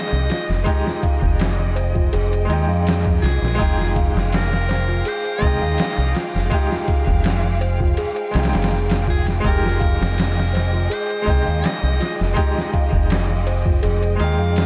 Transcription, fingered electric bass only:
0.12 C2
0.49 F1
1.23 F1
2.13 F1
2.49 D#2
2.69 F2
3.23 C2
3.42 A#1
3.60 F1
4.15 F1
5.42 C2
5.62 D#2
5.98 C2
6.35 F1
7.08 F1
8.35 C2
8.53 F1
9.45 F1
10.01 F1
11.27 C2
11.48 D#2
11.83 C2
12.21 F1
12.93 F1
13.84 F1
14.20 D#2
14.39 F2

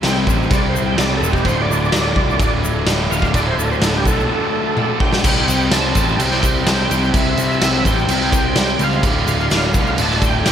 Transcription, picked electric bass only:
0.03 C2
0.27 A1
0.50 C2
0.97 C2
1.21 E1
1.44 D1
1.68 D1
1.91 D1
2.16 C2
2.39 D1
2.85 D1
3.10 D1
3.34 D1
3.57 D1
3.80 D1
4.05 B1
5.24 C2
5.48 C2
5.70 C2
5.95 A1
6.19 C2
6.66 C2
6.90 C2
7.13 C2
7.37 C2
7.62 C2
7.84 A1
8.08 C2
8.55 C2
8.79 C#2
9.03 D1
9.26 D1
9.50 D1
9.74 C2
9.98 D1
10.45 D1

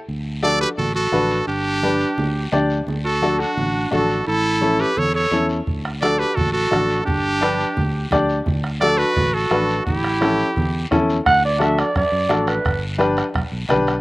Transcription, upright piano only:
0.43 D4 F#4 A4
1.12 D4 F#4 B4
1.83 D4 G4 B4
2.52 D4 G4 D5
3.22 D4 F#4 A4
3.91 D4 F#4 A4
4.61 C#4 E4 A4
5.31 C#4 E4 A4
6.02 D4 F#4 A4
6.71 D4 F#4 A4
7.41 D4 G4 B4
8.12 D4 G4 D5
8.82 D4 F#4 A4
9.50 D4 F#4 B4
10.21 C#4 E4 A4
10.91 C#4 E4 A4
11.59 D4 F#4 A4
12.29 D4 F#4 A4
12.98 D4 G4 B4
13.69 D4 G4 B4

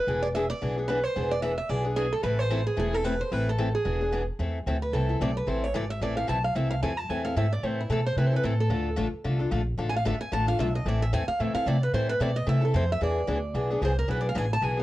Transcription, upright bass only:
0.07 E1
0.62 B1
1.16 E1
1.69 B1
2.24 A1
2.77 E1
3.31 A1
3.85 E1
4.39 E2
4.66 D2
4.92 C2
5.20 B1
5.47 A1
5.74 G#1
6.01 A1
6.29 B1
6.56 C2
6.83 F2
7.09 E2
7.36 G#2
7.63 A2
7.89 B2
8.16 C3
8.44 A2
8.69 D2
8.97 A1
9.13 muted upright bass stroke
9.24 C2
9.51 A#1
9.78 A1
10.05 G#1
10.32 A1
10.59 B1
10.86 A1
11.13 E2
11.28 muted upright bass stroke
11.40 A2
11.55 muted upright bass stroke
11.66 C3
11.93 A2
12.20 B2
12.47 C3
12.74 F2
13.01 E2
13.28 D2
13.54 B1
13.81 C2
14.09 B1
14.36 A1
14.62 B1

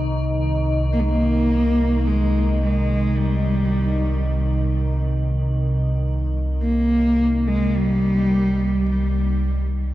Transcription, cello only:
0.93 A#3
0.99 G#3
1.09 A#3
2.07 G#3
2.63 G#3
3.18 G3
6.62 A#3
7.48 G#3
7.77 G3
8.91 G3

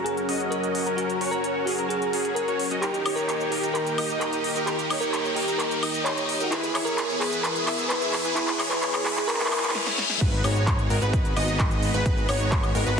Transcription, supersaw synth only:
Already playing: C#4 F#4 A#4
0.29 C#4 F#4 D#5
0.86 C#4 F#4 A#4
0.98 C#4 F#4 A#4
1.21 C#4 F#4 C#5
1.67 C#4 F#4 G#4
1.79 C#4 F#4 A#4
2.13 C#4 F#4 G#4
2.48 C#4 F#4 C#5
2.71 C#4 F#4 D#5
2.83 D#4 G4 A#4
3.06 D#4 G4 C#5
3.52 D#4 G4 A#4
3.63 D#4 G4 A#4
3.98 D#4 G4 D#5
4.56 D#4 G4 A#4
4.67 D#4 G4 A#4
4.90 D#4 G4 C#5
5.37 D#4 G4 A#4
5.48 D#4 G4 A#4
5.83 D#4 G4 D#5
6.40 D#4 G4 A#4
6.52 E4 G#4 B4
6.75 E4 G#4 C#5
7.21 E4 G#4 B4
7.33 E4 G#4 B4
7.67 E4 G#4 E5
8.25 E4 G#4 B4
8.36 E4 G#4 B4
8.59 E4 G#4 C#5
9.05 E4 G#4 B4
9.17 E4 G#4 B4
9.52 E4 G#4 B4
9.86 E4 G#4 C#5
10.10 E4 G#4 E5
10.21 G#3 B3 D#4 F#4 B4
10.44 G#3 B3 D#4 F#4 C#5
10.90 G#3 B3 D#4 F#4 A#4
11.02 G#3 B3 D#4 F#4 B4
11.36 G#3 B3 D#4 F#4 D#5
11.94 G#3 B3 D#4 F#4 B4
12.06 G#3 B3 D#4 F#4 B4
12.29 G#3 B3 D#4 F#4 C#5
12.75 G#3 B3 D#4 F#4 A#4
12.86 G#3 B3 D#4 F#4 B4

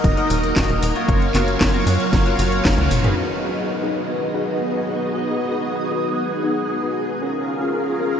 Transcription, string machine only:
Already playing: F#3 A#3 D#4 A#4 D#5
1.08 F#3 C#4 C#5 F5
3.17 B3 D#4 F#4 G#4 D#5
7.34 C#4 F4 A#4 F5

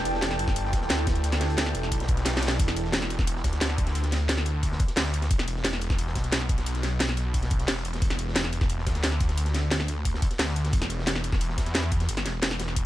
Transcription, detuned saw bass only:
Already playing: E1
0.39 G1
0.90 D2
1.75 E1
1.92 B1
2.26 B1
2.60 E1
3.44 D2
4.97 D2
5.31 E1
6.15 B1
6.32 B1
7.68 E1
8.02 E1
8.87 D2
10.39 D2
10.73 E1
11.58 E2
12.09 G1
12.26 E1
12.60 E1

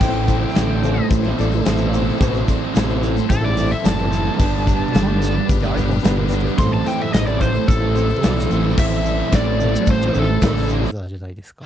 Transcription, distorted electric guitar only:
0.00 A2 E3 C4 E4 A4
0.27 E3 C4 E4 A4
0.54 A2 E3 C4 E4 A4
0.69 C4 E4 A4
0.82 muted distorted electric guitar stroke
0.94 C4 E4 A4
1.36 E3 C4 E4 A4
1.49 C4 E4 A4
1.63 A2 E3 C4 E4 A4
1.77 C4 E4 A4
1.90 E3 C4 E4 A4
2.05 C4 E4 A4
2.19 A2 E3 C4 E4 A4
2.46 E3 C4 E4 A4
2.74 A2 E3 C4 E4 A4
2.87 C4 E4 A4
3.02 muted distorted electric guitar stroke
3.15 C4 E4 A4
3.56 E3 C4 E4 A4
3.69 C4 E4 A4
3.83 A2 E3 C4 E4 A4
3.97 C4 E4 A4
4.11 E3 C4 E4 A4
4.24 C4 E4 A4
4.36 G2 D3 G3 B3 D4 G4
4.64 G3 B3 D4 G4
4.92 G2 D3 G3 B3 D4 G4
5.06 G3 B3 D4 G4
5.21 muted distorted electric guitar stroke
5.33 G3 B3 D4 G4
5.75 G3 B3 D4 G4
5.88 G3 B3 D4 G4
6.01 G2 D3 G3 B3 D4 G4
6.15 G3 B3 D4 G4
6.29 G3 B3 D4 G4
6.43 G3 B3 D4 G4
6.57 A2 E3 C4 E4 A4
6.84 E3 C4 E4 A4
7.12 A2 E3 C4 E4 A4
7.26 C4 E4 A4
7.40 muted distorted electric guitar stroke
7.54 C4 E4 A4
7.95 E3 C4 E4 A4
8.09 C4 E4 A4
8.22 A2 E3 C4 E4 A4
8.35 C4 E4 A4
8.48 E3 C4 E4 A4
8.63 C4 E4 A4
8.77 A2 E3 C4 E4 A4
9.04 E3 C4 E4 A4
9.31 A2 E3 C4 E4 A4
9.46 C4 E4 A4
9.59 muted distorted electric guitar stroke
9.72 C4 E4 A4
10.12 E3 C4 E4 A4
10.27 C4 E4 A4
10.41 A2 E3 C4 E4 A4
10.55 C4 E4 A4
10.68 E3 C4 E4 A4
10.82 C4 E4 A4

